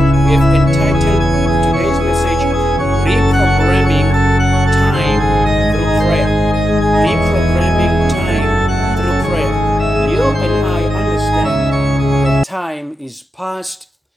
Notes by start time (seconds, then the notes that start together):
Already playing: C#1 C#2 E4
0.14 G#5
0.27 C#4
0.41 E4
0.67 E1 E2 C#5
0.81 C#4
0.94 G#4
1.20 G#5
1.33 C#4
1.47 G#4
1.73 E1 E2 C#5
1.87 C#4
2.00 G#4
2.26 G#5
2.40 C#4
2.53 G#4
2.79 F#1 F#2 C#5
2.93 C#4
3.07 A4
3.33 F#5
3.46 C#4
3.60 A4
3.86 C#3 C#5
4.00 C#4
4.14 A4
4.40 F#5
4.53 C#4
4.67 A4
4.93 G#1 G#2 C5
5.07 G#3
5.19 G#4
5.46 D#5
5.60 G#3
5.73 G#4
5.86 D#4
6.00 D#3 C5
6.13 G#3
6.27 G#4
6.54 D#5
6.68 G#3
6.81 G#4
6.93 D#4
7.07 E1 E2 C#5
7.20 G#3
7.34 G#4
7.61 G#5
7.74 G#3
7.87 G#4
8.00 C#4
8.13 F#1 F#2 C#5
8.27 A3
8.41 A4
8.68 F#5
8.83 A3
8.96 A4
9.10 C#4
9.24 G#1 G#2 C#5
9.38 G#3
9.52 G#4
9.80 E5
9.93 G#3
10.07 G#4
10.21 C#4
10.34 G#1 G#2 C5
10.48 G#3
10.63 G#4
10.90 D#5
11.04 G#3
11.18 G#4
11.32 D#4
11.45 C#2 C#3 E5
11.72 C#5
11.99 G#4
12.12 C#4
12.25 E5